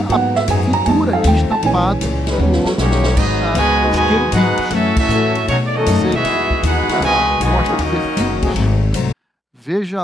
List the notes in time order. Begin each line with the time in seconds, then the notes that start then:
0.09 G#2 F#3 A#3 B3 D#4 F#5, ride
0.35 E5, snare
0.48 F#2 G#2 F#3 B3 D#4 G#4 G#5, hi-hat pedal, ride
0.73 A#5, ride
0.85 F2 D#3 G3 A3 C4 D#4 G#5 A5, ride
1.13 F3 C4 D#4 A4 F5
1.24 D#2 F2 D#3 A3 C4 G5, hi-hat pedal, ride
1.51 A5
1.63 A#1 A#2 E3 G#3 C#4 G#5, ride
2.01 C#2 A#2 E3 G#3 C#4, hi-hat pedal, ride
2.27 G3 C#4 D#4 B4, snare, ride
2.39 D#2 D#3 G3 B3 C#4 G4, high tom
2.52 snare
2.64 muted upright bass stroke, snare
2.78 B1 D#3 G3 A#3 B3 C#4 D#4 G4 C#5, snare, hi-hat pedal
2.91 snare
3.03 snare
3.16 G#1 G#2 F#3 B3 D#4 F#4 G#4 D#5, kick, crash
3.54 C#2 G#2 B2 D#3 F#3 G#3 B3 D#4 F#4 B4 D#5 G#5, hi-hat pedal, ride
3.81 G#3 D#4 F#4 B4
3.93 D#2 G#2 B2 D#3 F#3 G#3 B3 D#4 F#4 B4 D#5 G#5, ride
4.32 G#2 F#3 B3 D#4 F#4 G#4 B4 F#5, hi-hat pedal, ride
4.58 muted upright bass stroke, ride
4.70 F#2 E3 A3 C#4 E4 F#4 A4 E5, ride
4.96 A3 C#4 E4 F#4 A4 E5, kick, crash
5.08 F#2 A2 E3 F#3 A3 C#4, hi-hat pedal
5.12 C#4 E4 A4
5.35 ride
5.47 B2 F#3 A3 C#4 D#4 F#4 G#4 C#5, ride
5.66 D5
5.74 D#3 F#3 A3 C#4 D#4 F#4 A4 D#5
5.86 F#2 B2 A3 D#4 G#4, hi-hat pedal, ride
5.99 D#2
6.12 B1 G#3 B3 E4 F#4 G#4 E5, ride
6.24 E2 E3 G#3 D#4 F#4, snare, ride
6.50 muted upright bass stroke, kick
6.63 D#2 E3 G#3 B3 D#4 F#4 G#4 B4 F#5, hi-hat pedal, ride
6.88 E3 G#3 D#4 F#4, muted upright bass stroke, snare, ride
7.00 C#2 B2 D#3 E3 G#3 D#4 F#4 B4, ride
7.04 D#5 G#5
7.40 B1 B2 D#3 E3 G#3 D#4 F#4 B4 G#5, hi-hat pedal, ride
7.44 D#5
7.66 D#3 A#3 C#4 G#4, ride
7.78 D#2 D#3 F#3 A#3 C#4 D#4 F#4 A#4 D#5, ride
8.04 muted upright bass stroke
8.17 F#1 D#3 A#3 C#4 F#4, hi-hat pedal, ride
8.41 F#3 A3 C4 G#4, kick, ride
8.54 G#1 G#2 F#3 A3 C4, ride
8.92 C2 G#2 F#3 A3 C4, hi-hat pedal, ride